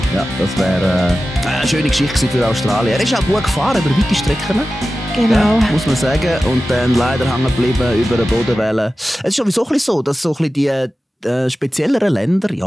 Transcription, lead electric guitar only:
X:1
M:4/4
L:1/16
Q:1/4=113
K:Cm
V:1 name="Lead electric guitar"
z4 f e c f e c f e c2 c2- | c6 z4 c'2 b c' b a | b a g a g ^f =f g ^f =f e6- | e2 z12 z2 |
z16 |]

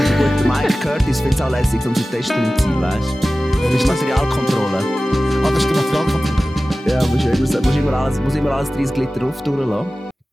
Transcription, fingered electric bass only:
X:1
M:4/4
L:1/16
Q:"Swing 16ths" 1/4=95
K:G
V:1 name="Fingered electric bass" clef=bass
G,,,4 z2 B,,,2 D,,2 C,, z4 z | C,,4 _E,,2 E,, z3 C,, C,2 z3 | C,,4 z2 D,,2 _E,, D,, z C,, E,,2 F,,, z | G,,,16 |]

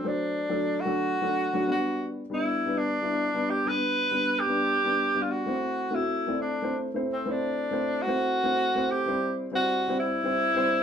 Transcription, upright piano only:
X:1
M:4/4
L:1/16
Q:"Swing" 1/4=133
K:G
V:1 name="Upright piano"
[F,A,Dc]3 z [F,A,DA]2 z [F,A,DA]2 z [F,A,DA]2 z [F,A,DF] [G,B,DB]2- | [G,B,DB]3 z [G,B,DB]2 z [G,B,DB]2 z [G,B,DE]2 z [G,B,DB]2 z | [G,B,DB]3 z [G,B,DB]2 z [G,B,DB]2 z [G,B,DB]2 z [G,B,Dd]2 z | [A,CEc]3 z [A,CEF]2 z [A,CEd]2 z [A,CEc]2 z [A,CEc]2 z |
[A,CEc]3 z [A,CEc]2 z [A,CEc]2 z [A,CEc]2 z [A,CEc]2 z | [G,CEc]3 z [G,CEc]2 z [G,CEc]2 z [G,CEc]2 z [G,CEc]2 z |]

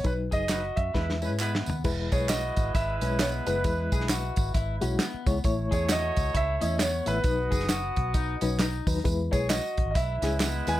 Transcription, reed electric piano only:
X:1
M:4/4
L:1/8
Q:"Swing" 1/4=133
K:E
V:1 name="Reed electric piano"
[F,DB]2 z2 [G,EB] [G,EB]2 z | [G,EB]2 z3 [G,EB] z [G,EB] | [G,EB]2 z3 [G,EF] z [G,Ec] | [A,Ec]2 z3 [A,Ed] z [A,Ee] |
[F,DB]2 z3 [F,DB] z [F,DB] | [G,EB]2 z3 [G,EG] z [G,EB] |]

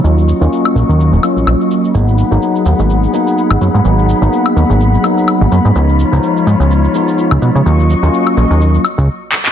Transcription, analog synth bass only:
X:1
M:4/4
L:1/16
Q:"Swing 16ths" 1/4=126
K:G#dor
V:1 name="Analog synth bass" clef=bass
D,,2 z D,, z2 A,,, D,,2 D,,, z A,,, A,,, z3 | G,,,2 z G,,, z2 D,, G,,,2 z4 G,,, F,, G,, | G,,,2 z G,,, z2 D,, G,,,2 z4 G,,, F,, G,, | C,,2 z C,, z2 G,, C,,2 z4 C,, B,, C, |
D,,2 z D,, z2 A,,, D,,2 z2 C,, z4 |]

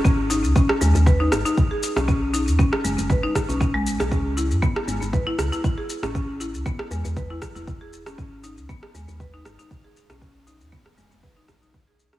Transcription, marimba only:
X:1
M:4/4
L:1/16
Q:"Swing 16ths" 1/4=118
K:G#phr
V:1 name="Marimba"
C z D z C z G, z B D z D z G z C | C z D z C z G, z B D z C C G, z G | C z E z B, z G, z B E z E z G z C | C z E z B, z G, z B E z E z G z C |
C z D z B, z G, z B D z D z G z C | C z D z B, z G, z B D z D z G z C |]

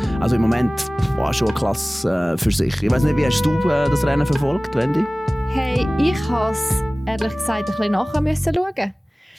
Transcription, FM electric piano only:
X:1
M:6/8
L:1/8
Q:3/8=42
K:G
V:1 name="FM electric piano"
[G,A,CE]6 | [F,A,B,E]6 | [G,A,C_E=E]6 |]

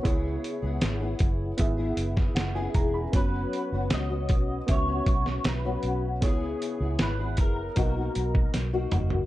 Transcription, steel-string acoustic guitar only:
X:1
M:4/4
L:1/16
Q:1/4=78
K:C#dor
V:1 name="Steel-string acoustic guitar"
[C,B,EG]3 [B,EG]2 [B,EG]4 [B,EG]4 [C,B,EG]3 | [F,B,CF]3 [B,CF]2 [B,CF]4 [B,CF]4 [F,B,CF]3 | [C,B,EG]3 [B,EG]2 [B,EG]3 [B,,A,DF] [A,DF]4 [B,,A,DF]3 |]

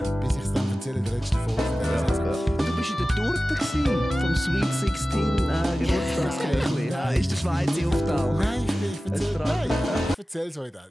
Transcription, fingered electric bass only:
X:1
M:4/4
L:1/16
Q:"Swing 16ths" 1/4=118
K:G
V:1 name="Fingered electric bass" clef=bass
G,,,2 z G,,, G,,2 z G,, G,,,2 A,,,2 B,,,2 ^D,,2 | E,,,2 z E,,, E,,2 z B,,, A,,,2 G,,,2 z D,, C,, B,,, | C,,2 z C,, C,2 z C,, D,,2 D,,2 C,,2 D,,2- | D,,2 z D,, D,2 z B,, F,,2 E,,2 z D,, G,,, F,,, |
G,,,2 z G,,, G,,2 z G,, G,,,2 A,,,2 B,,, z E,,, F,,, |]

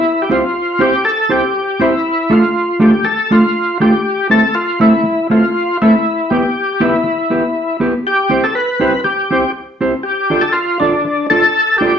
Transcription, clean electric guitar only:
X:1
M:4/4
L:1/16
Q:"Swing" 1/4=120
K:C
V:1 name="Clean electric guitar"
z2 [CEGc] z3 [CEGc] z3 [CEGc] z3 [CEGc] z | z2 [A,DFA] z3 [A,DFA] z3 [A,DFA] z3 [A,DFA] z | z2 [A,CEA] z3 [A,CEA] z3 [A,CEA] z3 [A,CEA] z | z2 [B,EGB] z3 [B,EGB] z3 [B,EGB] z3 [B,EGB] z |
z2 [CEGc] z3 [CEGc] z3 [CEGc] z3 [CEGc] z | z2 [DFAd] z3 [DFAd] z3 [DFAd] z3 [DFAd] z |]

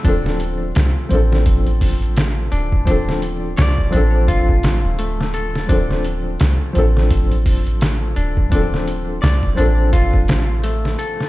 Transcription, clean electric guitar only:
X:1
M:4/4
L:1/8
Q:"Swing 16ths" 1/4=85
K:Dm
V:1 name="Clean electric guitar"
D z6 D | D z d D F2 A, A | D z6 D | D z d D F2 A, A |]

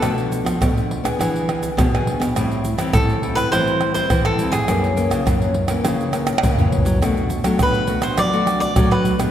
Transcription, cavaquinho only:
X:1
M:4/4
L:1/16
Q:1/4=103
K:Bphr
V:1 name="Cavaquinho"
A6- A z8 z | z4 A3 B c3 c2 A2 ^G- | ^G6- G z8 z | z4 B3 c d3 d2 B2 z |]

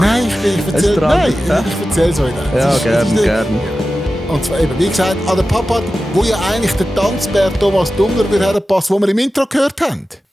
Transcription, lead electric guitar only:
X:1
M:4/4
L:1/8
Q:1/4=112
K:Glyd
V:1 name="Lead electric guitar"
z8 | z2 d A d B2 A | A6 z2 | z2 d A d B2 A |]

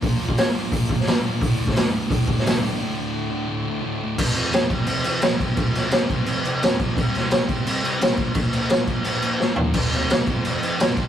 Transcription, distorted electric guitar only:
X:1
M:4/4
L:1/8
Q:1/4=173
K:F
V:1 name="Distorted electric guitar" clef=bass
[B,,F,B,] [F,B,]2 [F,B,] [B,,F,B,] [F,B,] [B,,F,B,] [F,B,] | [D,,A,,D,] [A,,D,]2 [A,,D,] [D,,A,,D,] [A,,D,] [D,,A,,D,] [A,,D,] | [D,,A,,D,] [A,,D,]2 [A,,D,] [D,,A,,D,] [A,,D,] [D,,A,,D,] [A,,D,] | [F,,C,F,] [F,,C,F,] [F,,C,F,] [F,,C,F,] [F,,C,F,] [F,,C,F,] [F,,C,F,] [F,,C,F,] |
[F,,C,F,] [F,,C,F,] [F,,C,F,] [F,,C,F,] [F,,C,F,] [F,,C,F,] [F,,C,F,] [F,,C,F,] | [C,G,C] [C,G,C] [C,G,C] [C,G,C] [C,G,C] [C,G,C] [C,G,C] [B,,F,B,] | [B,,F,B,] [B,,F,B,] [B,,F,B,] [B,,F,B,] [B,,F,B,] [B,,F,B,] [B,,F,B,] [B,,F,B,] | [F,,C,F,] [F,,C,F,] [F,,C,F,] [F,,C,F,] [F,,C,F,] [F,,C,F,] [F,,C,F,] [F,,C,F,] |]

